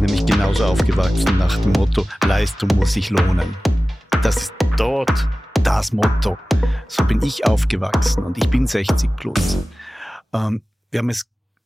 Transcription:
0.00 1.72 A1 medium
0.08 open hi-hat loud
0.20 closed hi-hat soft
0.32 kick loud
0.32 clap loud
0.32 closed hi-hat medium
0.44 cross-stick medium
0.44 closed hi-hat soft
0.56 cross-stick medium
0.56 open hi-hat loud
0.68 closed hi-hat soft
0.80 kick loud
0.80 cross-stick medium
0.80 closed hi-hat medium
0.92 clap soft
0.92 closed hi-hat soft
1.03 open hi-hat loud
1.15 closed hi-hat soft
1.27 kick loud
1.27 clap loud
1.27 closed hi-hat medium
1.39 closed hi-hat soft
1.51 open hi-hat loud
1.63 closed hi-hat soft
1.75 kick loud
1.75 closed hi-hat medium
1.87 closed hi-hat soft
1.99 open hi-hat loud
2.10 closed hi-hat soft
2.22 kick loud
2.22 clap loud
2.22 closed hi-hat medium
2.34 closed hi-hat soft
2.46 open hi-hat loud
2.58 closed hi-hat soft
2.70 kick loud
2.70 closed hi-hat medium
2.82 cross-stick medium
2.82 closed hi-hat soft
2.94 open hi-hat loud
3.06 closed hi-hat soft
3.18 kick loud
3.18 clap loud
3.18 closed hi-hat medium
3.30 closed hi-hat soft
3.41 cross-stick medium
3.41 open hi-hat loud
3.53 closed hi-hat soft
3.65 kick loud
3.65 closed hi-hat medium
3.77 closed hi-hat soft
3.89 open hi-hat loud
4.01 closed hi-hat medium
4.13 kick loud
4.13 clap loud
4.13 closed hi-hat medium
4.25 cross-stick medium
4.25 closed hi-hat soft
4.37 cross-stick medium
4.37 open hi-hat loud
4.49 closed hi-hat soft
4.60 kick loud
4.60 cross-stick medium
4.72 clap soft
4.72 closed hi-hat soft
4.84 open hi-hat loud
4.96 closed hi-hat medium
5.08 kick loud
5.08 clap loud
5.20 closed hi-hat soft
5.32 open hi-hat loud
5.44 closed hi-hat medium
5.56 kick loud
5.68 closed hi-hat soft
5.80 open hi-hat loud
5.91 closed hi-hat medium
6.03 kick loud
6.03 clap loud
6.15 closed hi-hat soft
6.27 open hi-hat loud
6.39 closed hi-hat medium
6.51 kick loud
6.63 cross-stick medium
6.63 closed hi-hat soft
6.75 open hi-hat loud
6.87 closed hi-hat medium
6.99 kick loud
6.99 clap loud
7.11 closed hi-hat soft
7.22 cross-stick medium
7.22 open hi-hat loud
7.34 closed hi-hat medium
7.46 kick loud
7.58 closed hi-hat soft
7.70 open hi-hat loud
7.82 closed hi-hat medium
7.94 kick loud
7.94 clap loud
8.06 cross-stick medium
8.18 cross-stick medium
8.18 open hi-hat loud
8.29 closed hi-hat medium
8.41 kick loud
8.41 cross-stick medium
8.53 clap soft
8.65 open hi-hat loud
8.77 closed hi-hat medium
8.89 kick loud
8.89 clap loud
9.01 closed hi-hat soft
9.13 open hi-hat loud
9.25 closed hi-hat medium
9.37 9.59 F#1 loud
9.37 snare loud
9.37 floor tom loud
9.37 open hi-hat medium

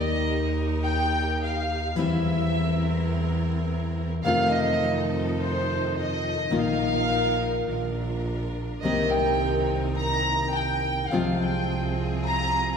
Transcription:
0.00 1.87 D#2 medium
0.00 1.95 D#3 medium
0.00 1.97 A#3 medium
0.00 1.87 D#4 medium
0.00 1.97 D#4 medium
0.00 1.87 G4 medium
0.00 1.98 G4 medium
0.00 1.87 A#4 medium
0.00 0.55 D#5 medium
0.84 1.37 G5 loud
1.42 1.99 F5 medium
1.96 4.14 E2 medium
1.96 4.22 E3 medium
1.96 4.23 G3 medium
1.96 4.14 C4 medium
1.96 4.24 C4 medium
1.96 4.14 E4 medium
1.96 4.24 E4 medium
1.96 4.14 A#4 medium
1.96 3.12 E5 medium
4.24 6.41 F2 medium
4.24 6.51 C3 medium
4.24 6.49 D#3 medium
4.24 6.51 A3 medium
4.24 6.52 C4 medium
4.24 6.40 D#4 medium
4.24 6.40 F4 medium
4.24 6.41 A4 medium
4.24 4.51 F5 loud
4.28 6.51 F4 loud
4.51 5.09 D#5 medium
5.38 5.91 C5 medium
5.97 6.53 D#5 medium
6.51 7.61 A#1 medium
6.51 7.65 D#3 medium
6.51 8.16 A#3 medium
6.51 7.61 D#4 medium
6.51 7.66 D#4 medium
6.51 7.61 F4 medium
6.51 7.66 F4 medium
6.51 7.61 A#4 medium
6.51 7.68 F5 loud
7.67 8.77 A#1 medium
7.67 8.78 D4 medium
7.67 8.78 F4 medium
7.67 8.78 A#4 medium
8.82 11.01 C2 medium
8.82 11.10 C3 medium
8.82 11.11 D#3 medium
8.82 11.12 A#3 medium
8.82 11.01 C4 medium
8.82 11.12 C4 medium
8.82 11.01 D#4 medium
8.82 11.12 G4 medium
8.82 11.01 A#4 medium
8.82 9.09 D#5 medium
9.11 9.69 G5 loud
9.97 10.51 A#5 loud
10.53 11.11 G5 medium
11.09 12.76 C3 medium
11.09 12.76 F3 medium
11.09 11.39 F5 medium
11.13 12.76 C2 medium
11.13 12.76 G#3 medium
11.13 12.76 C4 medium
11.13 12.76 F4 medium
11.13 12.76 G#4 medium
11.39 11.96 G5 medium
12.28 12.73 A#5 loud

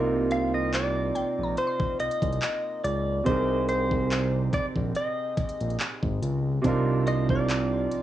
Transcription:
0.00 1.11 C2 loud
0.00 3.21 C3 medium
0.00 3.22 A#3 medium
0.00 3.22 C4 medium
0.00 3.23 D#4 medium
0.00 3.24 F4 medium
0.00 3.24 A#4 medium
0.31 0.54 F5 loud
0.31 closed hi-hat medium
0.54 0.74 D#5 loud
0.74 1.58 D5 medium
0.74 clap loud
0.74 closed hi-hat medium
1.15 1.24 A#1 soft
1.15 3.31 G5 medium
1.15 closed hi-hat medium
1.38 1.55 A#1 medium
1.43 3.55 A#5 medium
1.57 2.00 C5 medium
1.57 closed hi-hat medium
1.67 3.78 C6 medium
1.80 kick loud
2.00 2.09 C2 soft
2.00 2.84 D#5 loud
2.00 closed hi-hat medium
2.11 closed hi-hat medium
2.22 2.40 C2 loud
2.22 kick loud
2.22 closed hi-hat medium
2.33 closed hi-hat soft
2.42 clap loud
2.42 closed hi-hat medium
2.84 3.22 C#2 medium
2.84 3.24 D5 medium
2.84 closed hi-hat medium
3.24 4.49 C2 loud
3.24 6.59 C3 medium
3.24 6.60 C4 medium
3.24 6.60 D#4 medium
3.24 6.61 G4 medium
3.24 3.66 C5 medium
3.24 kick medium
3.24 closed hi-hat medium
3.29 6.62 G#4 medium
3.29 6.62 A#4 medium
3.69 4.54 C5 medium
3.69 closed hi-hat medium
3.91 kick loud
4.11 clap loud
4.11 closed hi-hat medium
4.53 4.62 A#1 soft
4.53 4.65 D5 medium
4.53 kick loud
4.53 closed hi-hat medium
4.76 4.93 A#1 loud
4.76 kick medium
4.95 5.76 D#5 medium
4.95 closed hi-hat medium
5.37 5.47 A#1 soft
5.37 kick loud
5.37 closed hi-hat medium
5.49 closed hi-hat medium
5.61 5.78 A#1 medium
5.61 closed hi-hat soft
5.70 closed hi-hat soft
5.80 clap loud
5.80 closed hi-hat medium
6.03 6.20 G#1 medium
6.03 kick loud
6.22 6.60 C#2 medium
6.22 closed hi-hat medium
6.62 7.87 C2 loud
6.62 8.03 C3 medium
6.62 8.03 C4 medium
6.62 8.03 D4 medium
6.62 8.03 D#4 medium
6.62 kick medium
6.62 closed hi-hat medium
6.67 8.03 F4 medium
6.67 8.03 A#4 medium
7.07 7.30 D#5 loud
7.07 8.03 C6 medium
7.07 closed hi-hat medium
7.29 8.03 D5 loud
7.29 kick loud
7.35 8.03 F6 medium
7.50 clap loud
7.50 closed hi-hat medium
7.91 8.01 A#1 soft
7.91 closed hi-hat medium

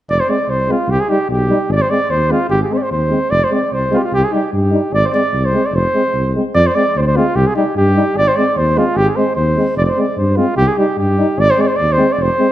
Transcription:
0.08 0.19 F1 medium
0.08 0.22 D5 loud
0.20 0.32 C5 medium
0.28 0.37 G#3 soft
0.28 0.36 C4 soft
0.28 0.52 D5 medium
0.48 0.70 C2 medium
0.48 0.73 C5 medium
0.68 0.77 G#3 soft
0.68 0.76 C4 medium
0.68 0.92 F4 medium
0.87 0.99 C2 medium
0.87 1.02 G4 loud
1.00 1.11 G#4 medium
1.09 1.18 G3 medium
1.09 1.17 D#4 medium
1.09 1.30 G4 medium
1.29 1.51 B1 medium
1.29 1.73 G4 medium
1.50 1.58 G3 medium
1.50 1.58 D#4 medium
1.69 1.80 G#1 loud
1.69 1.73 D5 loud
1.76 1.83 D5 loud
1.82 1.92 C5 medium
1.89 1.98 G#3 medium
1.89 1.98 C4 medium
1.89 2.12 D5 medium
2.10 2.32 D#2 medium
2.10 2.33 C5 medium
2.30 2.38 G#3 medium
2.30 2.38 C4 medium
2.30 2.50 F4 medium
2.50 2.61 G#1 medium
2.50 2.60 G4 loud
2.62 2.70 G4 medium
2.62 2.67 G#4 medium
2.68 2.78 G#3 soft
2.68 2.79 C4 medium
2.68 2.75 G#4 medium
2.73 2.79 C5 medium
2.77 2.84 D5 medium
2.83 2.92 C5 medium
2.91 3.13 D#2 medium
2.91 3.32 C5 medium
3.10 3.18 G#3 soft
3.10 3.18 C4 medium
3.30 3.42 F1 medium
3.30 3.46 D5 loud
3.44 3.56 C5 medium
3.50 3.58 G#3 medium
3.50 3.60 C4 medium
3.54 3.75 D5 medium
3.72 3.94 C2 medium
3.72 3.95 C5 medium
3.91 3.99 G#3 medium
3.91 4.00 C4 medium
3.91 3.99 F4 medium
3.97 4.05 G4 medium
4.04 4.13 F4 medium
4.12 4.23 C2 medium
4.12 4.26 G4 loud
4.24 4.35 G#4 medium
4.31 4.41 G3 medium
4.31 4.40 D#4 medium
4.31 4.53 G4 medium
4.53 4.75 G2 medium
4.53 4.95 G4 medium
4.71 4.81 G3 medium
4.71 4.80 D#4 medium
4.92 5.04 G#1 medium
4.92 5.06 D5 loud
5.05 5.09 C5 medium
5.05 5.11 D5 medium
5.10 5.21 C4 medium
5.10 5.13 C5 medium
5.14 5.22 G#3 medium
5.14 5.47 D5 medium
5.33 5.55 C2 medium
5.45 5.68 C5 medium
5.52 5.61 G#3 medium
5.52 5.61 C4 medium
5.66 5.77 D5 medium
5.73 5.84 F1 medium
5.73 6.35 C5 loud
5.94 6.02 G#3 medium
5.94 6.02 C4 medium
6.14 6.36 C2 medium
6.35 6.43 G#3 medium
6.35 6.43 C4 medium
6.55 6.66 F2 loud
6.55 6.68 D5 loud
6.67 6.77 C5 medium
6.75 6.83 G#3 medium
6.75 6.83 C4 medium
6.75 6.99 D5 medium
6.95 7.17 D2 medium
6.95 7.01 C5 medium
7.02 7.06 C5 medium
7.06 7.18 C5 medium
7.16 7.25 G#3 medium
7.16 7.24 C4 medium
7.16 7.37 F4 medium
7.35 7.46 C2 loud
7.35 7.49 G4 loud
7.47 7.56 G#4 medium
7.56 7.64 G3 medium
7.56 7.64 D#4 medium
7.56 7.75 G4 medium
7.76 7.98 G2 medium
7.76 8.18 G4 medium
7.96 8.04 G3 medium
7.96 8.04 D#4 medium
8.15 8.27 G#1 medium
8.15 8.29 D5 loud
8.28 8.38 C5 medium
8.36 8.45 G#3 medium
8.36 8.45 C4 medium
8.36 8.59 D5 medium
8.56 8.78 D#2 medium
8.56 8.80 C5 medium
8.76 8.84 G#3 medium
8.76 8.85 C4 medium
8.76 8.96 F4 medium
8.94 9.07 G#1 loud
8.94 9.07 G4 loud
8.94 8.98 G#4 medium
9.06 9.18 G#4 medium
9.16 9.25 G#3 medium
9.16 9.24 C4 medium
9.16 9.35 C5 medium
9.36 9.58 D#2 medium
9.36 9.74 C5 medium
9.57 9.65 G#3 medium
9.57 9.65 C4 soft
9.76 9.87 F1 loud
9.76 9.84 D5 loud
9.84 9.99 C5 medium
9.84 9.89 D5 medium
9.97 10.05 G#3 soft
9.97 10.05 C4 medium
9.97 10.19 D5 medium
10.17 10.39 G2 medium
10.17 10.38 C5 medium
10.37 10.45 G#3 medium
10.37 10.46 C4 medium
10.37 10.56 F4 medium
10.57 10.68 C2 loud
10.57 10.69 G4 loud
10.68 10.80 G#4 medium
10.77 10.85 G3 medium
10.77 10.86 D#4 medium
10.77 10.98 G4 medium
10.97 11.19 G2 medium
10.97 11.41 G4 medium
11.17 11.25 G3 medium
11.17 11.26 D#4 medium
11.37 11.49 G#1 medium
11.37 11.52 D5 loud
11.51 11.63 C5 medium
11.58 11.66 G#3 medium
11.58 11.66 C4 medium
11.58 11.69 D5 medium
11.67 11.78 C5 medium
11.76 12.00 D#2 medium
11.76 11.94 D5 medium
11.93 12.14 C5 medium
11.98 12.06 G#3 medium
11.98 12.06 C4 medium
12.12 12.24 D5 medium
12.18 12.29 F1 medium
12.22 12.51 C5 loud
12.38 12.47 G#3 medium
12.38 12.47 C4 medium

